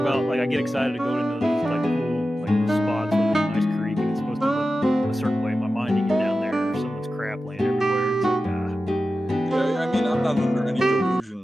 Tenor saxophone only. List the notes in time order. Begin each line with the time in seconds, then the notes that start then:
Already playing: D4
0.99 D4
1.43 E4
1.66 D4
2.68 D#4
3.11 E4
3.35 D#4
4.41 D4
4.83 C4
6.10 E4
6.52 D4
7.81 G4
8.24 F#4
9.51 C4
9.75 B3
10.81 G4
11.02 F#4